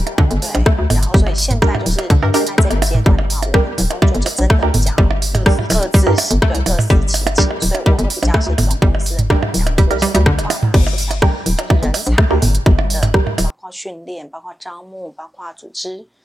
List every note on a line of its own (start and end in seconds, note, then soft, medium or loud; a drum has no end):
0.07 closed hi-hat soft
0.07 percussion blips soft
0.18 0.21 D3 loud
0.18 kick loud
0.18 percussion blips soft
0.31 0.38 G1 loud
0.31 closed hi-hat soft
0.42 open hi-hat medium
0.55 0.62 A#1 medium
0.55 closed hi-hat soft
0.55 percussion blips soft
0.66 0.72 A3 medium
0.66 kick loud
0.66 cross-stick medium
0.66 percussion blips medium
0.79 0.86 D2 medium
0.90 1.07 G1 medium
0.90 mid tom medium
0.90 open hi-hat medium
0.90 percussion blips soft
1.03 closed hi-hat soft
1.14 1.68 G1 medium
1.14 1.17 G3 medium
1.14 kick loud
1.14 percussion blips soft
1.27 percussion blips soft
1.38 open hi-hat medium
1.51 closed hi-hat soft
1.51 mid tom medium
1.62 1.68 G3 medium
1.62 1.73 D4 medium
1.62 1.73 G4 medium
1.62 1.73 A#4 medium
1.62 kick loud
1.62 cross-stick medium
1.62 percussion blips soft
1.75 mid tom medium
1.75 percussion blips medium
1.86 1.95 D1 medium
1.86 open hi-hat medium
1.99 closed hi-hat soft
1.99 percussion blips soft
2.10 2.13 D3 loud
2.10 kick loud
2.10 closed hi-hat soft
2.23 2.30 G2 medium
2.23 2.29 D4 medium
2.23 2.29 G4 medium
2.23 2.29 A#4 loud
2.23 percussion blips soft
2.34 2.45 D4 loud
2.34 2.45 G4 medium
2.34 2.45 A#4 loud
2.34 open hi-hat medium
2.34 percussion blips soft
2.47 closed hi-hat soft
2.58 2.64 A3 medium
2.58 kick loud
2.58 cross-stick medium
2.71 3.00 G1 medium
2.71 closed hi-hat soft
2.71 percussion blips soft
2.82 open hi-hat medium
2.82 percussion blips medium
2.95 mid tom medium
3.06 3.60 G1 loud
3.06 3.09 G3 medium
3.06 kick loud
3.19 percussion blips soft
3.30 open hi-hat medium
3.42 closed hi-hat soft
3.42 percussion blips soft
3.54 3.60 G3 medium
3.54 3.65 D4 medium
3.54 3.65 G4 medium
3.54 3.65 A#4 loud
3.54 kick loud
3.54 cross-stick medium
3.54 percussion blips soft
3.78 3.87 D1 medium
3.78 open hi-hat medium
3.90 closed hi-hat soft
3.90 percussion blips soft
4.02 4.10 G3 medium
4.02 kick loud
4.02 percussion blips medium
4.15 4.22 G1 loud
4.15 closed hi-hat soft
4.26 open hi-hat medium
4.26 percussion blips soft
4.38 4.46 A#1 medium
4.38 closed hi-hat soft
4.50 4.56 A3 medium
4.50 kick loud
4.50 cross-stick medium
4.50 percussion blips soft
4.63 4.70 D2 medium
4.63 4.69 D4 medium
4.63 4.69 G4 medium
4.63 4.69 A#4 medium
4.63 percussion blips soft
4.74 4.91 G1 medium
4.74 mid tom medium
4.74 open hi-hat medium
4.87 closed hi-hat soft
4.98 5.52 G1 loud
4.98 5.01 G3 medium
4.98 kick loud
4.98 percussion blips soft
5.11 percussion blips medium
5.22 open hi-hat medium
5.35 closed hi-hat soft
5.35 mid tom medium
5.35 percussion blips soft
5.46 5.52 G3 medium
5.46 5.57 D4 medium
5.46 5.57 G4 medium
5.46 5.57 A#4 medium
5.46 kick loud
5.46 cross-stick medium
5.59 mid tom medium
5.59 percussion blips soft
5.70 5.79 D1 medium
5.70 open hi-hat medium
5.70 percussion blips soft
5.83 closed hi-hat soft
5.94 6.02 G3 medium
5.94 kick loud
5.94 closed hi-hat soft
6.07 6.14 G2 medium
6.07 6.13 D4 medium
6.07 6.13 G4 medium
6.07 6.13 A#4 loud
6.07 percussion blips soft
6.18 open hi-hat medium
6.18 percussion blips medium
6.31 6.38 G1 loud
6.31 closed hi-hat medium
6.42 6.48 A3 medium
6.42 kick loud
6.42 cross-stick medium
6.42 percussion blips soft
6.55 6.62 C2 medium
6.55 closed hi-hat soft
6.66 6.75 D1 medium
6.66 open hi-hat medium
6.66 percussion blips soft
6.79 mid tom medium
6.79 percussion blips soft
6.90 7.44 G1 loud
6.90 6.93 G3 medium
6.90 kick loud
7.14 open hi-hat medium
7.14 percussion blips soft
7.27 closed hi-hat soft
7.27 percussion blips medium
7.38 7.44 G3 medium
7.38 7.49 D4 medium
7.38 7.49 G4 medium
7.38 7.49 A#4 loud
7.38 kick loud
7.38 cross-stick medium
7.51 percussion blips soft
7.62 7.71 D1 medium
7.62 open hi-hat loud
7.75 closed hi-hat soft
7.75 percussion blips soft
7.86 7.94 G3 medium
7.86 kick loud
7.86 percussion blips soft
7.99 8.06 G1 loud
7.99 closed hi-hat soft
8.10 open hi-hat medium
8.23 8.30 A#1 medium
8.23 closed hi-hat soft
8.23 percussion blips soft
8.34 8.40 A3 medium
8.34 kick loud
8.34 cross-stick medium
8.34 percussion blips medium
8.47 8.54 D2 medium
8.58 8.75 G1 medium
8.58 mid tom medium
8.58 open hi-hat medium
8.58 percussion blips soft
8.71 closed hi-hat soft
8.82 9.36 G1 loud
8.82 8.85 G3 medium
8.82 kick loud
8.82 percussion blips soft
8.95 percussion blips soft
9.06 open hi-hat medium
9.19 closed hi-hat soft
9.19 mid tom medium
9.30 9.36 G3 medium
9.30 9.41 D4 medium
9.30 9.41 G4 medium
9.30 9.41 A#4 medium
9.30 kick loud
9.30 cross-stick medium
9.30 percussion blips soft
9.43 mid tom medium
9.43 percussion blips medium
9.54 9.92 D1 medium
9.54 open hi-hat medium
9.67 closed hi-hat soft
9.67 percussion blips soft
9.78 9.86 G3 medium
9.78 kick loud
9.78 closed hi-hat soft
9.91 10.07 C2 medium
9.91 9.97 D4 medium
9.91 9.97 G4 medium
9.91 9.97 A#4 medium
9.91 closed hi-hat soft
9.91 percussion blips soft
10.02 10.08 G3 medium
10.02 open hi-hat medium
10.02 percussion blips soft
10.15 10.40 D2 loud
10.15 10.22 G3 medium
10.15 closed hi-hat medium
10.26 10.32 D3 loud
10.26 kick loud
10.26 cross-stick medium
10.39 10.46 F1 medium
10.39 closed hi-hat soft
10.39 percussion blips soft
10.50 open hi-hat medium
10.50 percussion blips medium
10.63 mid tom loud
10.74 11.28 G1 medium
10.74 10.77 G3 medium
10.74 kick loud
10.74 crash medium
10.87 percussion blips soft
10.98 open hi-hat medium
11.11 closed hi-hat soft
11.11 percussion blips soft
11.22 11.28 G3 medium
11.22 11.33 D4 medium
11.22 11.33 G4 medium
11.22 11.33 A#4 loud
11.22 kick loud
11.22 cross-stick medium
11.22 percussion blips soft
11.46 11.55 D1 medium
11.46 open hi-hat medium
11.59 closed hi-hat soft
11.59 percussion blips soft
11.70 11.78 G3 medium
11.70 kick loud
11.70 percussion blips medium
11.83 11.90 G1 loud
11.83 closed hi-hat soft
11.94 open hi-hat medium
11.94 percussion blips soft
12.07 12.14 A#1 medium
12.07 closed hi-hat soft
12.18 12.24 A3 medium
12.18 kick loud
12.18 cross-stick loud
12.18 percussion blips soft
12.31 12.38 D2 medium
12.31 12.37 D4 medium
12.31 12.37 G4 medium
12.31 12.37 A#4 medium
12.31 percussion blips soft
12.42 12.59 G1 medium
12.42 mid tom loud
12.42 open hi-hat medium
12.55 closed hi-hat soft
12.66 13.20 G1 loud
12.66 12.69 G3 medium
12.66 kick loud
12.66 percussion blips soft
12.79 percussion blips medium
12.90 open hi-hat medium
13.03 closed hi-hat soft
13.03 mid tom medium
13.03 percussion blips soft
13.14 13.20 G3 medium
13.14 13.25 D4 medium
13.14 13.25 G4 medium
13.14 13.25 A#4 medium
13.14 kick loud
13.14 cross-stick loud
13.27 mid tom medium
13.27 percussion blips soft
13.38 13.47 D1 medium
13.38 open hi-hat medium
13.38 percussion blips soft